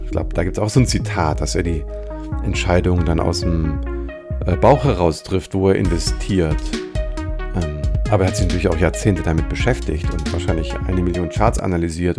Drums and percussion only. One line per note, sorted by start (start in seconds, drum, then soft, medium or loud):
5.85 kick loud
5.85 closed hi-hat medium
5.85 crash medium
6.07 kick loud
6.07 closed hi-hat medium
6.29 closed hi-hat medium
6.51 kick loud
6.51 closed hi-hat soft
6.58 closed hi-hat medium
6.66 closed hi-hat medium
6.73 snare loud
6.73 closed hi-hat medium
6.95 kick loud
6.95 closed hi-hat medium
7.17 closed hi-hat medium
7.61 closed hi-hat medium
7.84 kick loud
7.84 closed hi-hat medium
7.95 kick loud
8.06 closed hi-hat medium
8.28 snare medium
8.28 closed hi-hat soft
8.35 kick medium
8.35 closed hi-hat medium
8.42 closed hi-hat medium
8.50 snare loud
8.50 closed hi-hat medium
8.72 closed hi-hat medium
8.94 closed hi-hat medium
9.38 kick loud
9.38 closed hi-hat medium
9.60 kick loud
9.60 closed hi-hat medium
9.82 closed hi-hat medium
10.04 kick loud
10.04 closed hi-hat soft
10.11 closed hi-hat medium
10.19 closed hi-hat medium
10.26 snare loud
10.26 closed hi-hat medium
10.48 kick medium
10.48 closed hi-hat medium
10.70 closed hi-hat medium
11.14 closed hi-hat medium
11.36 kick loud
11.36 closed hi-hat medium
11.47 kick loud